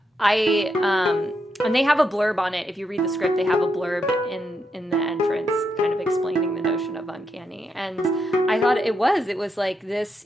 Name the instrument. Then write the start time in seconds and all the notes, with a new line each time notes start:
steel pan
0.47 E4
0.75 F#4
1.06 G#4
1.60 B4
2.98 E4
3.24 F#4
3.47 F#4
3.53 G#4
4.03 C#5
4.09 B4
4.93 E4
5.20 G#4
5.48 A4
5.79 G#4
6.06 F#4
6.36 E4
6.65 E4
7.98 F#4
8.05 E4
8.33 F#4
8.62 G#4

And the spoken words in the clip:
I um and they have a blurb on it. If you read the script, they have a blurb in in the entrance, kind of explaining the notion of uncanny. And I thought it was it was like this.